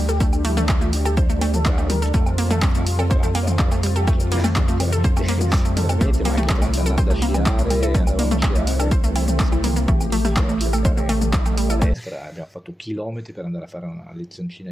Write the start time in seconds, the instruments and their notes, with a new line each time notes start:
Already playing: analog synth bass D2, analog synth pad D3 A3 G4
0.09 analog synth lead G4, synth arpeggio sound A4, shaker
0.20 analog synth pad G3, synth arpeggio sound A3, analog synth lead D4, kick, shaker
0.33 analog synth lead D4, low woodblock, shaker
0.45 synth arpeggio sound A3, analog synth lead E4, open hi-hat
0.57 synth arpeggio sound A3, analog synth lead D4, mid tom, shaker
0.69 synth arpeggio sound G3, analog synth lead D4, kick, clap, low woodblock, shaker
0.81 synth arpeggio sound A3, analog synth lead F4, shaker
0.93 analog synth lead D4, open hi-hat
1.05 analog synth lead G4, synth arpeggio sound A4, low woodblock, shaker
1.17 analog synth lead D4, synth arpeggio sound C5, kick, shaker
1.30 synth arpeggio sound A3, analog synth lead D4, shaker
1.41 synth arpeggio sound A3, analog synth lead D4, open hi-hat, low woodblock
1.54 analog synth lead A4, mid tom, shaker
1.65 synth arpeggio sound G3, analog synth lead D4, kick, clap, shaker
1.78 synth arpeggio sound A3, analog synth lead D4, low woodblock, shaker
1.90 synth arpeggio sound G3, analog synth lead A#4, open hi-hat, mid tom
2.02 analog synth lead D4, synth arpeggio sound A4, shaker
2.14 analog synth bass F2, analog synth pad C3 G3 F4, synth arpeggio sound A3, analog synth lead A4, kick, shaker
2.26 analog synth lead C4, low woodblock, shaker
2.38 synth arpeggio sound A#3, analog synth lead C4, open hi-hat
2.51 synth arpeggio sound A3, analog synth lead A4, mid tom, shaker
2.62 synth arpeggio sound G3, analog synth lead C4, kick, clap, low woodblock, shaker
2.75 synth arpeggio sound A3, analog synth lead C4, shaker
2.86 analog synth lead F4, open hi-hat
2.99 analog synth lead C4, synth arpeggio sound A4, low woodblock, shaker
3.11 analog synth lead C4, synth arpeggio sound C5, kick, shaker
3.23 synth arpeggio sound A3, analog synth lead A4, shaker
3.35 synth arpeggio sound A#3, analog synth lead C4, open hi-hat, low woodblock
3.47 analog synth lead C4, mid tom, shaker
3.59 synth arpeggio sound G3, analog synth lead F4, kick, clap, shaker
3.71 synth arpeggio sound A3, analog synth lead C4, low woodblock, shaker
3.83 synth arpeggio sound G3, analog synth lead C4, open hi-hat
3.96 analog synth lead G4, synth arpeggio sound A4, shaker
4.07 synth arpeggio sound A3, analog synth lead C4, kick, low woodblock, shaker
4.20 analog synth lead C4, shaker
4.32 synth arpeggio sound A#3, analog synth lead E4, open hi-hat
4.44 synth arpeggio sound A3, analog synth lead C4, mid tom, low woodblock, shaker
4.56 synth arpeggio sound G3, analog synth lead C4, kick, clap, shaker
4.68 synth arpeggio sound A3, analog synth lead F4, shaker
4.80 analog synth lead C4, open hi-hat, low woodblock
4.92 synth arpeggio sound A4, analog synth lead A4, shaker
5.04 analog synth lead C4, synth arpeggio sound C5, kick, shaker
5.17 synth arpeggio sound A3, analog synth lead C4, low woodblock, shaker
5.28 synth arpeggio sound A#3, analog synth lead C4, open hi-hat
5.41 analog synth lead F4, mid tom, shaker
5.53 synth arpeggio sound G3, analog synth lead C4, kick, clap, low woodblock, shaker
5.65 synth arpeggio sound A3, analog synth lead C4, shaker
5.77 synth arpeggio sound G3, analog synth lead A4, open hi-hat, mid tom
5.89 analog synth lead C4, synth arpeggio sound A4, low woodblock, shaker
6.01 analog synth bass C2, synth arpeggio sound A3, analog synth pad E4, analog synth lead G4, kick, shaker
6.13 analog synth lead C4, shaker
6.25 synth arpeggio sound A#3, analog synth lead C4, open hi-hat, low woodblock
6.38 synth arpeggio sound A3, analog synth lead G4, mid tom, shaker
6.49 synth arpeggio sound G3, analog synth lead C4, kick, clap, shaker
6.62 synth arpeggio sound A3, analog synth lead C4, low woodblock, shaker
6.74 analog synth lead E4, open hi-hat
6.86 analog synth lead C4, synth arpeggio sound A4, shaker
6.98 analog synth lead C4, synth arpeggio sound C5, kick, low woodblock, shaker
7.10 synth arpeggio sound A3, analog synth lead G4, shaker
7.22 synth arpeggio sound A#3, analog synth lead C4, open hi-hat
7.34 analog synth lead C4, mid tom, low woodblock, shaker
7.46 synth arpeggio sound G3, analog synth lead E4, kick, clap, shaker
7.59 synth arpeggio sound A3, analog synth lead C4, shaker
7.70 synth arpeggio sound G3, analog synth lead C4, open hi-hat, low woodblock
7.83 analog synth lead E4, synth arpeggio sound A4, shaker
7.95 synth arpeggio sound A3, analog synth pad A3, analog synth lead C4, kick, shaker
8.07 analog synth lead C4, low woodblock, shaker
8.19 synth arpeggio sound A#3, analog synth lead D4, open hi-hat
8.31 synth arpeggio sound A3, analog synth lead C4, mid tom, shaker
8.43 synth arpeggio sound G3, analog synth lead C4, kick, clap, low woodblock, shaker
8.55 synth arpeggio sound A3, analog synth lead E4, shaker
8.67 analog synth lead C4, open hi-hat
8.80 analog synth lead D4, synth arpeggio sound A4, low woodblock, shaker
8.91 analog synth lead C4, synth arpeggio sound C5, kick, swell, shaker
9.04 synth arpeggio sound A3, analog synth lead C4, shaker
9.16 analog synth lead C4, synth arpeggio sound E4, open hi-hat, low woodblock
9.28 analog synth lead C4, mid tom, shaker
9.40 analog synth lead C4, synth arpeggio sound C4, kick, clap, shaker
9.52 analog synth lead C4, synth arpeggio sound E4, low woodblock, shaker
9.64 synth arpeggio sound A#3, analog synth lead C4, open hi-hat, mid tom
9.76 synth arpeggio sound A#3, analog synth lead C4, shaker
9.88 analog synth bass A1, synth arpeggio sound A3, analog synth lead G4, analog synth pad G4, kick, shaker
10.00 analog synth lead A3, low woodblock, shaker
10.12 synth arpeggio sound A3, analog synth lead A3, open hi-hat
10.25 synth arpeggio sound A3, analog synth lead G4, mid tom, shaker
10.36 synth arpeggio sound E3, analog synth lead A3, kick, clap, low woodblock, shaker
10.49 analog synth lead A3, synth arpeggio sound A3, shaker
10.61 analog synth lead E4, open hi-hat
10.73 analog synth lead A3, synth arpeggio sound A4, low woodblock, shaker
10.85 analog synth lead A3, synth arpeggio sound C5, kick, shaker
10.97 synth arpeggio sound A3, analog synth lead G4, shaker
11.09 synth arpeggio sound A3, analog synth lead A3, open hi-hat, low woodblock
11.22 analog synth lead A3, mid tom, shaker
11.33 synth arpeggio sound G3, analog synth lead E4, kick, clap, shaker
11.46 analog synth lead A3, synth arpeggio sound A3, low woodblock, shaker
11.57 synth arpeggio sound G3, analog synth lead A3, open hi-hat
11.70 analog synth lead E4, synth arpeggio sound A4, shaker
11.82 analog synth lead A3, synth arpeggio sound A3, kick, low woodblock, shaker